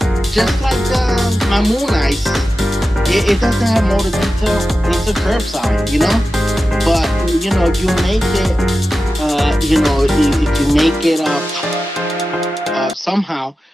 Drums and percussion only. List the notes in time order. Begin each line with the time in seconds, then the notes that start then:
0.01 kick, closed hi-hat, tambourine, cabasa
0.15 cabasa
0.24 open hi-hat, tambourine
0.38 closed hi-hat, tambourine, cabasa
0.48 kick, snare, closed hi-hat, cabasa
0.62 cabasa
0.71 open hi-hat, tambourine
0.85 closed hi-hat, tambourine, cabasa
0.94 kick, closed hi-hat, tambourine, cabasa
1.09 cabasa
1.18 open hi-hat, tambourine
1.31 closed hi-hat, tambourine, cabasa
1.41 kick, snare, closed hi-hat, cabasa
1.56 cabasa
1.65 open hi-hat, tambourine
1.79 closed hi-hat, tambourine, cabasa
1.88 kick, closed hi-hat, tambourine, cabasa
2.02 closed hi-hat, cabasa
2.12 open hi-hat, tambourine
2.25 closed hi-hat, tambourine, cabasa
2.35 kick, snare, closed hi-hat, tambourine, cabasa
2.50 cabasa
2.59 open hi-hat, tambourine
2.72 closed hi-hat, tambourine, cabasa
2.82 kick, snare, closed hi-hat, tambourine, cabasa
2.97 cabasa
3.05 open hi-hat, tambourine
3.19 kick, closed hi-hat, tambourine, cabasa
3.28 kick, snare, closed hi-hat, tambourine, cabasa
3.43 cabasa
3.52 open hi-hat, tambourine
3.66 closed hi-hat, tambourine, cabasa
3.76 kick, closed hi-hat, tambourine, cabasa
3.90 cabasa
3.99 open hi-hat, tambourine
4.13 closed hi-hat, tambourine, cabasa
4.23 kick, snare, closed hi-hat, cabasa
4.37 cabasa
4.46 open hi-hat, tambourine
4.60 closed hi-hat, tambourine, cabasa
4.70 kick, closed hi-hat, tambourine, cabasa
4.84 cabasa
4.93 open hi-hat, tambourine
5.07 closed hi-hat, tambourine, cabasa
5.16 kick, snare, closed hi-hat, cabasa
5.31 cabasa
5.40 open hi-hat, tambourine
5.54 closed hi-hat, tambourine, cabasa
5.63 kick, closed hi-hat, tambourine, cabasa
5.78 cabasa
5.87 open hi-hat, tambourine
6.01 closed hi-hat, tambourine, cabasa
6.10 kick, snare, closed hi-hat, cabasa
6.25 cabasa
6.34 open hi-hat, tambourine
6.48 closed hi-hat, tambourine, cabasa
6.57 kick, snare, closed hi-hat, tambourine, cabasa
6.72 cabasa
6.80 open hi-hat, tambourine
6.94 kick, closed hi-hat, tambourine, cabasa
7.04 kick, snare, closed hi-hat, cabasa
7.19 cabasa
7.28 open hi-hat, tambourine
7.41 closed hi-hat, tambourine, cabasa
7.51 kick, closed hi-hat, tambourine, cabasa
7.66 cabasa
7.74 open hi-hat, tambourine
7.88 closed hi-hat, tambourine, cabasa
7.98 kick, snare, closed hi-hat, cabasa
8.12 cabasa
8.21 open hi-hat, tambourine
8.35 closed hi-hat, tambourine, cabasa
8.45 kick, closed hi-hat, tambourine, cabasa
8.59 cabasa
8.68 open hi-hat, tambourine
8.82 closed hi-hat, tambourine, cabasa
8.91 kick, snare, closed hi-hat, tambourine, cabasa
9.06 cabasa
9.15 open hi-hat, tambourine
9.29 closed hi-hat, tambourine, cabasa
9.38 kick, closed hi-hat, tambourine, cabasa
9.52 closed hi-hat, cabasa
9.61 open hi-hat, tambourine
9.76 closed hi-hat, tambourine, cabasa
9.85 kick, snare, closed hi-hat, cabasa
9.99 closed hi-hat, cabasa
10.08 open hi-hat, tambourine
10.22 closed hi-hat, tambourine, cabasa
10.32 kick, snare, closed hi-hat, tambourine, cabasa
10.46 closed hi-hat, cabasa
10.55 open hi-hat, tambourine
10.69 kick, closed hi-hat, tambourine, cabasa
10.79 snare, closed hi-hat, tambourine, cabasa
10.94 cabasa
11.02 open hi-hat, tambourine
11.15 closed hi-hat, tambourine, cabasa
11.26 closed hi-hat
11.49 closed hi-hat
11.63 closed hi-hat
11.73 closed hi-hat
11.96 closed hi-hat
12.10 closed hi-hat
12.20 closed hi-hat
12.43 closed hi-hat
12.57 closed hi-hat
12.66 closed hi-hat
12.90 closed hi-hat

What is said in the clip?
just like uh, my Moon Eyes, it, it doesn't have motor detail. It's a curbside, you know. hmm But you know, if you make it, uh, you know, if you make it uh, p- uh somehow